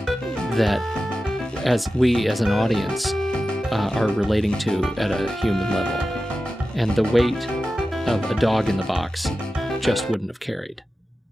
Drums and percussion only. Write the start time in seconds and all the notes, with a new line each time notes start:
0.07 bombo low, bombo rim, high conga, high timbale, long guiro
0.37 bombo rim, high conga, high timbale, short guiro
0.52 bombo rim, high timbale, short guiro
0.66 bombo low, bombo rim, high conga, high timbale, long guiro
0.96 bombo rim, high conga, high timbale, short guiro
1.12 bombo rim, high timbale, short guiro
1.26 bombo low, bombo rim, high conga, high timbale, long guiro
1.56 bombo rim, high conga, high timbale, short guiro
1.71 bombo rim, high timbale, short guiro
1.86 bombo low, bombo rim, high conga, high timbale, long guiro
2.15 bombo rim, high conga, high timbale, short guiro
2.30 bombo rim, high timbale, short guiro
2.45 bombo low, bombo rim, high conga, high timbale, long guiro
2.74 bombo rim, high conga, high timbale, short guiro
2.89 bombo rim, high timbale, short guiro
3.04 bombo low, bombo rim, high conga, high timbale, long guiro
3.34 bombo rim, high conga, high timbale, short guiro
3.48 bombo rim, high timbale, short guiro
3.64 bombo low, bombo rim, high conga, high timbale, long guiro
3.93 bombo rim, high conga, high timbale, short guiro
4.08 bombo rim, high timbale, short guiro
4.23 bombo low, bombo rim, high conga, high timbale, long guiro
4.53 bombo rim, high conga, high timbale, short guiro
4.68 bombo rim, high timbale, short guiro
4.82 bombo low, bombo rim, high conga, high timbale, long guiro
5.12 bombo rim, high conga, high timbale, short guiro
5.27 bombo rim, high timbale, short guiro
5.42 bombo low, bombo rim, high conga, high timbale, long guiro
5.71 bombo rim, high conga, high timbale, short guiro
5.86 bombo rim, high timbale, short guiro
6.00 bombo low, bombo rim, high conga, high timbale, long guiro
6.10 high timbale
6.20 high timbale
6.30 bombo rim, high conga, high timbale, short guiro
6.45 bombo rim, low timbale, short guiro
6.59 bombo low, bombo rim, high conga, low timbale, long guiro
6.69 low timbale
6.88 bombo low, bombo rim, high conga, low timbale, short guiro
7.04 bombo rim, low timbale, short guiro
7.19 bombo low, bombo rim, high conga, high timbale, long guiro
7.48 bombo rim, high conga, high timbale, short guiro
7.63 bombo rim, high timbale, short guiro
7.78 bombo low, bombo rim, high conga, high timbale, long guiro
8.07 bombo rim, high conga, high timbale, low timbale, short guiro
8.22 bombo rim, high timbale, short guiro
8.37 bombo low, bombo rim, high conga, high timbale, long guiro
8.66 bombo rim, high conga, high timbale, short guiro
8.81 bombo rim, high timbale, short guiro
8.95 bombo low, bombo rim, high conga, high timbale, long guiro
9.25 bombo low, bombo rim, high conga, high timbale, short guiro
9.39 bombo rim, high timbale, short guiro
9.55 bombo low, bombo rim, high conga, high timbale, long guiro
9.85 bombo rim, high conga, high timbale, short guiro
9.99 bombo rim, high timbale, short guiro